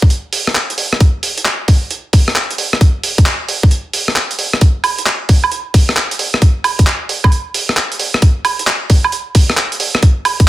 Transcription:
0.02 kick loud
0.10 closed hi-hat medium
0.33 open hi-hat loud
0.47 cross-stick medium
0.55 clap loud
0.55 closed hi-hat medium
0.70 closed hi-hat medium
0.78 open hi-hat medium
0.93 cross-stick medium
1.00 kick loud
1.00 closed hi-hat medium
1.23 open hi-hat loud
1.38 closed hi-hat medium
1.45 clap loud
1.68 kick loud
1.68 open hi-hat medium
1.91 closed hi-hat medium
2.13 kick loud
2.13 open hi-hat loud
2.28 cross-stick medium
2.36 clap loud
2.36 closed hi-hat medium
2.51 closed hi-hat medium
2.58 open hi-hat medium
2.73 cross-stick medium
2.73 closed hi-hat soft
2.81 kick loud
2.81 closed hi-hat medium
3.03 open hi-hat loud
3.18 kick loud
3.18 closed hi-hat medium
3.26 clap loud
3.26 closed hi-hat medium
3.49 open hi-hat medium
3.63 kick loud
3.71 closed hi-hat medium
3.93 open hi-hat loud
4.08 cross-stick medium
4.16 clap loud
4.16 closed hi-hat medium
4.31 closed hi-hat medium
4.39 open hi-hat medium
4.53 cross-stick medium
4.53 closed hi-hat soft
4.61 kick loud
4.61 closed hi-hat medium
4.84 open hi-hat loud
4.84 high woodblock medium
4.98 closed hi-hat medium
5.06 clap loud
5.29 kick loud
5.29 open hi-hat medium
5.44 high woodblock medium
5.52 closed hi-hat medium
5.74 kick loud
5.74 open hi-hat loud
5.89 cross-stick medium
5.97 clap loud
5.97 closed hi-hat medium
6.11 closed hi-hat medium
6.19 open hi-hat medium
6.34 cross-stick medium
6.42 kick loud
6.42 closed hi-hat medium
6.64 open hi-hat loud
6.64 high woodblock medium
6.79 kick loud
6.79 closed hi-hat medium
6.87 clap loud
6.87 closed hi-hat medium
7.09 open hi-hat medium
7.24 kick loud
7.24 high woodblock medium
7.32 closed hi-hat medium
7.54 open hi-hat loud
7.69 cross-stick medium
7.77 clap loud
7.77 closed hi-hat medium
7.92 closed hi-hat medium
8.00 open hi-hat medium
8.14 cross-stick medium
8.14 closed hi-hat soft
8.22 kick loud
8.22 closed hi-hat medium
8.45 open hi-hat loud
8.45 high woodblock medium
8.59 closed hi-hat medium
8.67 clap loud
8.67 closed hi-hat medium
8.90 kick loud
8.90 open hi-hat medium
9.04 high woodblock medium
9.12 closed hi-hat medium
9.35 kick loud
9.35 open hi-hat loud
9.50 cross-stick medium
9.57 clap loud
9.57 closed hi-hat medium
9.72 closed hi-hat medium
9.80 open hi-hat loud
9.95 cross-stick medium
9.95 closed hi-hat soft
10.02 kick loud
10.02 closed hi-hat medium
10.25 open hi-hat loud
10.25 high woodblock medium
10.40 kick loud
10.40 closed hi-hat medium

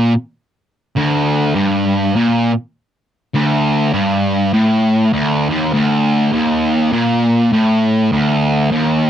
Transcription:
0.00 0.12 A#2 loud
0.97 1.55 D2 loud
1.55 2.14 G2 loud
2.16 2.51 A#2 loud
3.34 3.93 D2 loud
3.93 4.53 G2 loud
4.54 5.13 A2 loud
5.13 5.49 D2 loud
5.49 5.72 D#2 loud
5.73 6.32 D2 loud
6.32 6.92 D#2 loud
6.93 7.52 A#2 loud
7.52 8.12 A2 loud
8.12 8.71 D2 loud
8.72 9.09 D#2 loud

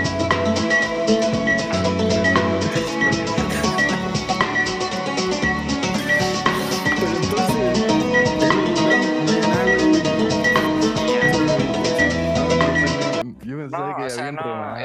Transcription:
0.00 0.62 F#2 medium
0.05 0.18 E3 medium
0.05 kick loud
0.05 shaker medium
0.19 0.26 E4 medium
0.19 shaker soft
0.31 0.44 E3 medium
0.31 cross-stick medium
0.31 shaker soft
0.45 0.56 A3 medium
0.56 0.69 E3 medium
0.56 shaker medium
0.70 0.80 C#4 medium
0.70 claves medium
0.70 shaker soft
0.73 claves medium
0.78 claves soft
0.82 1.06 E3 medium
0.82 shaker soft
1.07 1.20 A3 medium
1.07 shaker medium
1.22 1.32 E3 medium
1.22 shaker soft
1.33 1.64 F#1 medium
1.33 1.58 C#4 medium
1.33 kick loud
1.33 shaker soft
1.47 claves medium
1.58 1.72 E3 medium
1.58 shaker medium
1.72 2.67 F#2 medium
1.72 1.80 E4 medium
1.72 shaker soft
1.84 1.97 E3 medium
1.84 shaker soft
1.99 2.09 A3 medium
2.10 2.23 E3 medium
2.10 kick medium
2.10 shaker medium
2.24 2.34 C#4 medium
2.24 claves medium
2.24 shaker soft
2.36 2.60 E3 medium
2.36 cross-stick medium
2.36 shaker soft
2.61 2.74 A3 medium
2.61 shaker medium
2.75 2.86 E3 medium
2.75 kick loud
2.75 shaker soft
2.87 3.11 C#4 medium
2.87 shaker soft
3.01 3.31 F#1 medium
3.01 claves medium
3.12 3.25 E3 medium
3.12 kick loud
3.12 shaker medium
3.27 3.33 E4 medium
3.27 shaker soft
3.38 3.69 D2 loud
3.38 3.51 F#3 medium
3.38 kick loud
3.38 shaker soft
3.52 3.63 C#4 medium
3.64 3.77 F#3 loud
3.64 shaker medium
3.77 4.72 D1 medium
3.77 3.88 D4 medium
3.77 claves medium
3.77 shaker soft
3.89 4.13 F#3 medium
3.89 shaker soft
4.15 4.28 C#4 medium
4.15 kick loud
4.15 shaker medium
4.29 4.39 F#3 medium
4.29 shaker soft
4.40 4.65 D4 medium
4.40 cross-stick medium
4.40 shaker soft
4.55 claves medium
4.66 4.79 F#3 medium
4.66 shaker medium
4.80 4.87 F#4 medium
4.80 shaker soft
4.91 5.04 F#3 medium
4.91 shaker soft
5.06 5.17 C#4 medium
5.17 5.30 F#3 medium
5.17 shaker medium
5.31 5.42 D4 medium
5.31 shaker soft
5.42 5.75 D2 loud
5.42 5.67 F#3 medium
5.42 kick loud
5.42 claves medium
5.42 shaker soft
5.69 5.82 C#4 medium
5.69 shaker medium
5.82 6.77 D1 medium
5.82 5.93 F#3 loud
5.82 shaker soft
5.94 6.19 D4 medium
5.94 shaker soft
6.09 claves medium
6.20 6.33 F#3 medium
6.20 kick medium
6.20 shaker medium
6.24 shaker medium
6.26 shaker soft
6.29 shaker soft
6.32 6.41 F#4 medium
6.32 shaker soft
6.35 shaker soft
6.46 6.59 F#3 medium
6.46 cross-stick medium
6.46 shaker soft
6.59 6.70 C#4 medium
6.71 6.84 F#3 medium
6.71 shaker medium
6.85 6.96 D4 medium
6.85 kick loud
6.85 claves medium
6.85 shaker soft
6.96 7.14 A1 medium
6.96 7.21 F#3 medium
6.96 shaker soft
7.06 shaker soft
7.14 shaker soft
7.22 7.32 F#2 medium
7.22 7.35 C#4 medium
7.22 kick medium
7.22 shaker medium
7.37 7.47 F#3 medium
7.37 shaker soft
7.48 7.80 B1 medium
7.48 7.73 D#3 medium
7.48 kick loud
7.48 shaker soft
7.74 7.87 A3 medium
7.74 shaker medium
7.89 8.83 F#1 medium
7.89 7.99 D#3 loud
7.89 shaker soft
8.00 8.24 B3 medium
8.14 claves medium
8.25 8.38 D#3 medium
8.25 kick loud
8.25 shaker medium
8.39 8.46 D#4 medium
8.39 shaker soft
8.42 shaker soft
8.44 shaker soft
8.46 shaker soft
8.48 cross-stick medium
8.48 shaker soft
8.50 8.64 D#3 medium
8.50 shaker soft
8.66 8.76 A3 medium
8.76 8.90 D#3 medium
8.76 shaker medium
8.90 9.01 B3 medium
8.90 claves medium
9.02 9.27 D#3 medium
9.02 shaker soft
9.27 9.41 A3 medium
9.27 shaker medium
9.42 9.53 D#3 medium
9.42 shaker soft
9.53 9.85 B1 loud
9.53 9.78 B3 medium
9.53 kick loud
9.53 shaker soft
9.67 claves medium
9.78 9.92 D#3 medium
9.78 shaker medium
9.93 10.87 F#1 medium
9.93 10.00 D#4 medium
9.93 shaker soft
10.04 10.18 D#3 medium
10.04 shaker soft
10.19 10.30 A3 medium
10.30 10.43 D#3 medium
10.30 kick medium
10.30 shaker medium
10.44 10.55 B3 medium
10.44 claves medium
10.44 shaker soft
10.56 10.81 D#3 medium
10.56 cross-stick medium
10.56 shaker soft
10.81 10.95 A3 medium
10.81 shaker medium
10.96 11.06 D#3 medium
10.96 kick medium
10.96 shaker soft
11.07 11.32 B3 medium
11.07 shaker soft
11.21 11.52 B1 medium
11.21 claves medium
11.33 11.46 D#3 medium
11.33 kick medium
11.33 shaker medium
11.47 11.54 D#4 medium
11.47 shaker soft
11.58 11.90 E1 loud
11.58 11.72 E3 medium
11.58 kick loud
11.58 shaker soft
11.74 11.84 B3 medium
11.84 11.97 E3 loud
11.84 shaker medium
11.98 12.92 E2 medium
11.98 12.09 D4 medium
11.98 claves medium
11.98 shaker soft
12.10 12.35 E3 medium
12.10 shaker soft
12.35 12.48 B3 medium
12.35 kick loud
12.35 shaker medium
12.50 12.60 E3 medium
12.50 shaker soft
12.61 12.86 D4 medium
12.61 cross-stick medium
12.61 shaker soft
12.75 claves medium
12.87 13.00 E3 medium
12.87 shaker medium
13.01 13.08 E4 medium
13.01 shaker soft
13.13 13.22 E3 medium
13.13 shaker soft

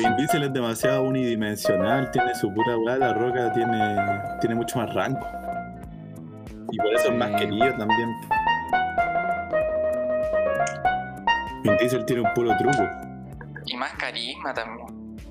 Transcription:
0.04 0.32 F#5 medium
0.29 0.86 F5 medium
0.83 1.64 D#5 medium
1.65 1.79 D#5 medium
1.80 1.93 C#5 medium
1.91 2.20 F5 medium
2.18 2.62 F#5 medium
2.59 3.01 A#5 medium
3.01 3.06 F#5 medium
3.07 3.15 F#5 medium
3.16 3.21 F#5 medium
3.23 3.29 F#5 soft
3.31 3.36 F#5 medium
3.38 3.44 F#5 medium
3.45 3.50 F#5 medium
3.51 3.60 F#5 medium
3.61 3.68 F#5 medium
3.69 3.77 F#5 medium
3.80 3.96 F#5 medium
3.97 4.07 F5 medium
4.08 4.16 F5 medium
4.18 4.23 F5 soft
4.24 4.28 F5 medium
4.30 4.38 F5 soft
4.39 4.45 F5 medium
4.47 4.54 F5 soft
4.56 4.62 F5 medium
4.64 4.70 F5 soft
4.73 4.79 F5 soft
4.81 4.86 F5 soft
4.88 4.93 F5 soft
4.96 5.01 F5 soft
5.03 5.09 F5 soft
5.12 5.14 F5 soft
5.12 5.22 F5 soft
5.24 5.31 F5 soft
5.34 5.39 F5 soft
5.43 5.47 F5 soft
5.48 5.54 F5 medium
5.55 5.61 F5 medium
6.79 6.86 F5 medium
6.95 7.31 D#5 medium
7.34 7.59 F5 medium
7.61 7.86 F5 loud
7.89 8.28 A#5 loud
8.31 8.43 A5 medium
8.47 8.72 A#5 medium
8.73 8.99 F#5 loud
8.98 9.05 F5 medium
9.07 9.13 F5 medium
9.15 9.21 F5 medium
9.24 9.28 F5 medium
9.29 9.36 F5 medium
9.37 9.43 F5 medium
9.53 9.60 D#5 medium
9.62 9.68 D#5 medium
9.69 9.74 D#5 medium
9.76 9.82 D#5 medium
9.84 9.88 D#5 medium
9.90 9.95 D#5 medium
9.97 10.03 D#5 medium
10.04 10.08 D#5 medium
10.10 10.19 D#5 medium
10.20 10.27 D#5 medium
10.33 10.48 D#5 medium
10.46 10.59 C#5 medium
10.60 10.72 F5 medium
10.85 11.29 F#5 loud
11.27 11.69 A#5 medium
11.68 12.24 D#5 medium
12.24 12.51 F5 medium
12.49 12.63 F#5 medium
12.67 12.77 F#5 medium
12.78 13.90 F5 medium

